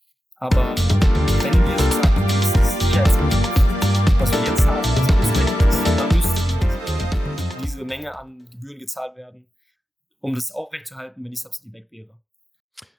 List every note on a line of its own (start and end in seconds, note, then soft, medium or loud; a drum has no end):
0.51 0.60 G1 loud
0.51 0.69 G3 medium
0.51 0.70 A#3 medium
0.51 6.32 A#3 medium
0.51 0.70 D4 medium
0.51 4.29 F4 medium
0.51 0.70 F4 medium
0.51 4.29 G4 medium
0.51 0.70 A4 loud
0.51 6.32 D5 medium
0.51 kick loud
0.51 closed hi-hat medium
0.51 high conga medium
0.51 shaker medium
0.77 0.86 F1 medium
0.77 open hi-hat loud
0.77 shaker loud
0.90 0.98 G2 loud
0.90 closed hi-hat medium
0.90 high bongo medium
0.90 high conga medium
0.90 low conga medium
0.90 shaker soft
1.01 1.50 G3 medium
1.01 1.50 A#3 medium
1.01 1.50 D4 medium
1.01 1.51 F4 medium
1.01 1.51 A4 medium
1.01 kick loud
1.01 snare loud
1.01 closed hi-hat medium
1.01 shaker medium
1.15 1.24 D2 medium
1.15 open hi-hat medium
1.15 low conga loud
1.28 1.36 G1 loud
1.28 open hi-hat loud
1.28 high conga medium
1.28 shaker medium
1.40 cross-stick medium
1.40 closed hi-hat medium
1.40 shaker soft
1.53 1.76 G3 medium
1.53 1.76 A#3 medium
1.53 1.76 D4 medium
1.53 1.76 F4 medium
1.53 1.76 A#4 loud
1.53 kick loud
1.53 closed hi-hat medium
1.53 shaker soft
1.67 high conga medium
1.67 low conga medium
1.67 shaker soft
1.78 1.87 C2 medium
1.78 1.97 G3 medium
1.78 1.97 A#3 medium
1.78 1.97 D4 medium
1.78 1.97 F4 medium
1.78 1.97 A4 loud
1.78 open hi-hat loud
1.78 shaker medium
1.91 cross-stick medium
1.91 closed hi-hat medium
1.91 shaker soft
2.03 kick loud
2.03 snare loud
2.03 closed hi-hat medium
2.03 shaker medium
2.16 2.49 G2 medium
2.16 high conga loud
2.16 shaker soft
2.29 open hi-hat loud
2.29 high bongo medium
2.29 shaker medium
2.42 closed hi-hat medium
2.42 shaker soft
2.54 2.64 G1 loud
2.54 2.66 G3 medium
2.54 2.66 A#3 medium
2.54 2.66 D4 medium
2.54 2.66 F4 medium
2.54 2.67 A#4 loud
2.54 kick loud
2.54 closed hi-hat medium
2.54 high conga medium
2.54 shaker medium
2.80 2.89 F1 medium
2.80 open hi-hat loud
2.80 shaker medium
2.93 3.02 G2 loud
2.93 closed hi-hat medium
2.93 high bongo medium
2.93 high conga medium
2.93 low conga medium
2.93 shaker soft
3.05 3.24 G3 medium
3.05 3.24 A#3 medium
3.05 3.24 D4 medium
3.05 3.24 F4 medium
3.05 3.24 A4 loud
3.05 kick loud
3.05 snare loud
3.05 closed hi-hat medium
3.05 shaker medium
3.19 3.27 D2 loud
3.19 low conga medium
3.31 3.40 G1 medium
3.31 open hi-hat loud
3.31 high conga medium
3.31 shaker medium
3.44 cross-stick medium
3.44 closed hi-hat medium
3.44 shaker soft
3.56 kick loud
3.56 snare medium
3.56 closed hi-hat medium
3.56 shaker medium
3.69 high conga medium
3.69 shaker soft
3.82 4.14 G2 medium
3.82 cross-stick medium
3.82 open hi-hat loud
3.82 shaker loud
3.95 closed hi-hat medium
3.95 shaker soft
4.07 kick loud
4.07 snare loud
4.07 closed hi-hat medium
4.07 shaker soft
4.19 4.29 G1 loud
4.19 high conga medium
4.19 shaker soft
4.32 4.51 G3 loud
4.32 4.51 A#3 medium
4.32 4.51 D4 medium
4.32 6.34 E4 medium
4.32 4.51 E4 medium
4.32 8.61 A4 medium
4.32 4.51 A4 loud
4.32 open hi-hat loud
4.32 high bongo medium
4.32 shaker medium
4.46 closed hi-hat medium
4.46 low conga medium
4.46 shaker soft
4.58 4.67 C2 loud
4.58 4.76 G3 medium
4.58 4.76 A#3 medium
4.58 4.76 D4 medium
4.58 4.77 E4 medium
4.58 4.77 A4 loud
4.58 kick loud
4.58 closed hi-hat medium
4.58 high conga medium
4.58 shaker soft
4.83 4.93 A#1 medium
4.83 open hi-hat loud
4.83 shaker medium
4.96 5.05 C3 loud
4.96 closed hi-hat medium
4.96 high bongo medium
4.96 high conga medium
4.96 low conga medium
4.96 shaker soft
5.09 5.57 G3 medium
5.09 5.57 A#3 medium
5.09 5.57 D4 medium
5.09 5.57 E4 medium
5.09 5.57 A4 loud
5.09 kick loud
5.09 snare loud
5.09 closed hi-hat medium
5.09 shaker medium
5.22 5.31 A2 loud
5.22 open hi-hat medium
5.22 low conga loud
5.35 5.43 C2 loud
5.35 open hi-hat loud
5.35 high conga loud
5.35 shaker medium
5.47 cross-stick medium
5.47 closed hi-hat medium
5.47 shaker soft
5.59 5.82 G3 medium
5.59 5.82 A#3 medium
5.59 5.82 D4 medium
5.59 5.83 E4 medium
5.59 5.83 A#4 loud
5.59 kick loud
5.59 closed hi-hat medium
5.59 shaker medium
5.72 high conga medium
5.72 low conga medium
5.72 shaker soft
5.85 5.94 E2 medium
5.85 6.03 G3 medium
5.85 6.03 A#3 medium
5.85 6.04 D4 medium
5.85 6.04 E4 medium
5.85 6.04 A4 loud
5.85 open hi-hat loud
5.85 shaker medium
5.98 cross-stick medium
5.98 closed hi-hat medium
5.98 shaker soft
6.10 kick loud
6.10 snare loud
6.10 closed hi-hat medium
6.10 shaker medium
6.24 6.55 F1 loud
6.24 high conga loud
6.24 shaker soft
6.36 8.63 C4 medium
6.36 8.63 F4 medium
6.36 8.63 D#5 medium
6.36 open hi-hat loud
6.36 high bongo medium
6.36 shaker medium
6.49 closed hi-hat medium
6.49 shaker soft
6.61 6.70 F2 loud
6.61 6.73 G3 loud
6.61 6.73 C4 medium
6.61 6.73 D#4 medium
6.61 6.73 F4 medium
6.61 6.73 C5 loud
6.61 kick loud
6.61 closed hi-hat medium
6.61 high conga medium
6.61 shaker medium
6.87 6.96 D#2 medium
6.87 open hi-hat loud
6.87 shaker medium
6.99 7.09 F1 loud
6.99 closed hi-hat medium
6.99 high bongo medium
6.99 high conga medium
6.99 low conga medium
6.99 shaker soft
7.12 7.30 G3 medium
7.12 7.31 C4 medium
7.12 7.31 D#4 medium
7.12 7.31 F4 medium
7.12 7.31 A4 loud
7.12 kick loud
7.12 snare loud
7.12 closed hi-hat soft
7.12 shaker medium
7.25 7.34 D3 loud
7.25 low conga medium
7.38 7.47 F2 loud
7.38 open hi-hat loud
7.38 high conga medium
7.38 shaker medium
7.51 cross-stick medium
7.51 closed hi-hat medium
7.51 shaker soft
7.63 kick loud
7.63 snare medium
7.63 closed hi-hat medium
7.63 shaker medium
7.77 high conga medium
7.77 shaker soft
7.89 8.14 F1 medium
7.89 cross-stick medium
7.89 open hi-hat loud
7.89 shaker loud
8.02 closed hi-hat medium
8.02 shaker soft
8.14 8.23 C2 loud
8.14 kick loud
8.14 snare loud
8.14 closed hi-hat soft
8.14 shaker medium
8.27 high conga loud
8.27 shaker soft
8.39 8.58 G3 loud
8.39 8.58 C4 medium
8.39 8.58 D#4 medium
8.39 8.58 F4 medium
8.39 8.58 A4 loud
8.39 open hi-hat loud
8.39 high bongo medium
8.39 shaker medium
8.52 closed hi-hat medium
8.52 low conga medium
8.52 shaker soft